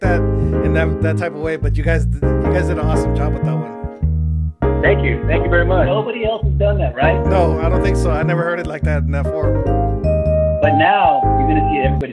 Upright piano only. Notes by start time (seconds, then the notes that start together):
0.04 G#3 C4 D#4 G4
0.53 G#3 C4 D#4 G4
2.22 G#3 C4 D#4 G4
2.44 A#3 C#4 D#4 G#4
2.94 A#3 C#4 D#4 G#4
4.62 A#3 C#4 D#4 G#4
4.85 A#3 C#4 F4 G#4
5.33 A#3 C#4 E4 G#4
5.41 F4
7.02 A#3 C#4 F4 A#4
7.25 A#3 C#4 D#4 G4
7.73 A#3 C#4 D#4 G4
9.25 G4 D#5
9.44 D#4 C5
9.55 C#4 A#4
9.65 G#3 C4 D#4 G4
11.23 G#3 C4 D#4 G4